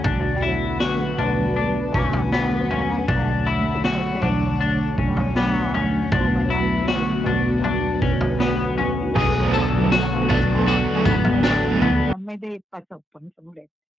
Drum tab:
CC |----------------|----------------|----------------|x---------------|
TB |----------------|----------------|----------------|x-x-x-x-x-x-x---|
SD |----o-------o---|----o-------o---|----o-------o---|----o-------o---|
FT |o-----o----o--o-|o-----o----o--o-|o-----o-o--o--o-|o-----o----o--o-|
BD |o---------o-----|o---------o-----|o---------o-----|o-----o---o-----|